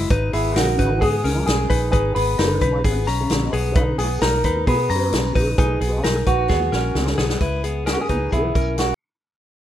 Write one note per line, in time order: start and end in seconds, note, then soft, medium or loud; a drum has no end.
0.00 0.11 G#3 medium
0.00 0.11 E4 medium
0.10 0.30 G#1 loud
0.10 0.34 D#4 medium
0.10 0.33 B4 loud
0.10 kick loud
0.10 hi-hat pedal medium
0.10 open hi-hat medium
0.33 0.53 G#1 loud
0.33 0.56 B3 medium
0.33 0.57 E4 medium
0.33 0.56 G#4 medium
0.33 hi-hat pedal medium
0.33 open hi-hat medium
0.56 0.76 A#1 loud
0.56 0.78 D#4 medium
0.56 1.03 F#4 medium
0.56 0.78 A#4 medium
0.56 snare loud
0.56 hi-hat pedal medium
0.56 open hi-hat loud
0.79 0.99 G#1 medium
0.79 1.02 D#4 medium
0.79 1.02 B4 medium
0.79 kick medium
0.79 hi-hat pedal medium
0.79 open hi-hat medium
1.01 1.21 G#2 loud
1.01 1.24 B3 medium
1.01 1.24 G#4 medium
1.01 1.44 G#4 medium
1.01 kick medium
1.01 hi-hat pedal medium
1.01 open hi-hat medium
1.24 1.44 C#2 loud
1.24 1.68 C#4 medium
1.24 1.67 A#4 medium
1.24 hi-hat pedal medium
1.24 open hi-hat medium
1.47 1.67 B1 medium
1.47 1.90 G#4 loud
1.47 snare loud
1.47 hi-hat pedal medium
1.47 open hi-hat loud
1.70 1.90 A#1 medium
1.70 1.92 D#4 medium
1.70 1.91 B4 medium
1.70 kick medium
1.70 hi-hat pedal medium
1.70 open hi-hat medium
1.92 2.12 G#1 loud
1.92 2.16 D#4 medium
1.92 2.15 G#4 loud
1.92 2.15 B4 loud
1.92 kick loud
1.92 hi-hat pedal medium
1.92 open hi-hat medium
2.15 2.35 G#1 loud
2.15 2.39 B3 medium
2.15 2.38 G#4 medium
2.15 3.48 B4 medium
2.15 hi-hat pedal medium
2.15 open hi-hat medium
2.39 2.58 F#1 medium
2.39 2.61 D#4 medium
2.39 2.61 A#4 medium
2.39 snare loud
2.39 hi-hat pedal medium
2.39 open hi-hat medium
2.61 2.81 B1 medium
2.61 2.85 D#4 medium
2.61 2.84 B4 medium
2.61 kick medium
2.61 hi-hat pedal medium
2.61 open hi-hat medium
2.84 3.04 G#1 loud
2.84 3.08 B3 medium
2.84 3.07 G#4 medium
2.84 kick loud
2.84 hi-hat pedal medium
2.84 open hi-hat medium
3.07 3.27 B1 loud
3.07 3.50 C#4 medium
3.07 3.50 A#5 medium
3.07 hi-hat pedal medium
3.07 open hi-hat medium
3.30 3.49 A#1 medium
3.30 snare loud
3.30 hi-hat pedal medium
3.30 open hi-hat loud
3.53 3.92 B1 loud
3.53 3.76 B3 medium
3.53 3.75 G#4 medium
3.53 hi-hat pedal medium
3.53 open hi-hat medium
3.75 3.99 D#4 medium
3.75 3.98 B4 medium
3.75 kick loud
3.75 hi-hat pedal medium
3.75 open hi-hat medium
3.98 4.18 B1 loud
3.98 4.22 B3 medium
3.98 4.21 G#4 medium
3.98 hi-hat pedal medium
3.98 open hi-hat medium
4.21 4.41 B1 loud
4.21 4.44 D#4 medium
4.21 4.68 A#4 loud
4.21 4.44 A#4 medium
4.21 snare loud
4.21 hi-hat pedal medium
4.21 open hi-hat medium
4.44 4.64 D#2 medium
4.44 4.68 D#4 medium
4.44 4.67 B4 medium
4.44 kick medium
4.44 hi-hat pedal medium
4.44 open hi-hat medium
4.67 4.87 B2 loud
4.67 4.90 B3 medium
4.67 4.90 G#4 medium
4.67 5.32 B4 medium
4.67 kick medium
4.67 hi-hat pedal medium
4.67 open hi-hat medium
4.89 5.09 F#2 medium
4.89 5.33 C#4 medium
4.89 5.33 A#5 medium
4.89 hi-hat pedal medium
4.89 open hi-hat medium
5.12 5.32 B1 loud
5.12 snare loud
5.12 hi-hat pedal medium
5.12 open hi-hat loud
5.35 5.55 A#1 medium
5.35 5.58 D#4 medium
5.35 5.57 B4 medium
5.35 kick medium
5.35 hi-hat pedal medium
5.35 open hi-hat medium
5.58 5.78 B1 medium
5.58 5.81 D#4 medium
5.58 6.27 G#4 loud
5.58 5.81 B4 loud
5.58 kick loud
5.58 hi-hat pedal medium
5.58 open hi-hat medium
5.81 6.00 B1 loud
5.81 6.04 B3 medium
5.81 6.03 G#4 medium
5.81 hi-hat pedal medium
5.81 open hi-hat medium
6.04 6.23 B1 loud
6.04 6.26 D#4 medium
6.04 6.27 A#4 medium
6.04 snare loud
6.04 hi-hat pedal medium
6.04 open hi-hat medium
6.26 6.46 A#1 medium
6.26 6.50 D#4 medium
6.26 7.14 F#4 loud
6.26 6.50 B4 medium
6.26 kick medium
6.26 hi-hat pedal medium
6.26 open hi-hat medium
6.49 6.69 D#2 medium
6.49 6.72 B3 medium
6.49 6.72 G#4 medium
6.49 kick medium
6.49 snare medium
6.72 6.92 A#1 loud
6.72 7.16 C#4 medium
6.72 7.15 A#4 medium
6.72 snare medium
6.95 7.14 C#2 medium
6.95 snare medium
7.07 snare medium
7.18 7.37 B1 medium
7.18 7.40 B3 medium
7.18 7.41 G#4 medium
7.18 snare medium
7.30 snare loud
7.41 7.95 C#2 medium
7.41 7.64 E4 medium
7.41 7.64 B4 medium
7.41 kick loud
7.41 closed hi-hat medium
7.64 7.86 B3 medium
7.64 7.87 G#4 medium
7.64 closed hi-hat medium
7.86 8.10 C#4 medium
7.86 7.93 G#4 medium
7.86 8.09 A#4 medium
7.86 snare loud
7.86 closed hi-hat medium
7.93 8.00 F#4 medium
8.01 8.33 G#4 medium
8.09 8.29 C#2 medium
8.09 8.33 D#4 medium
8.09 8.32 B4 medium
8.09 kick medium
8.09 closed hi-hat medium
8.32 8.52 B1 medium
8.32 8.55 B3 medium
8.32 8.75 E4 medium
8.32 8.55 G#4 medium
8.32 kick medium
8.32 closed hi-hat medium
8.55 8.94 B1 medium
8.55 8.94 C#4 medium
8.55 8.94 A#4 medium
8.55 kick loud
8.55 closed hi-hat medium
8.78 8.94 F#4 medium
8.78 snare loud
8.78 closed hi-hat medium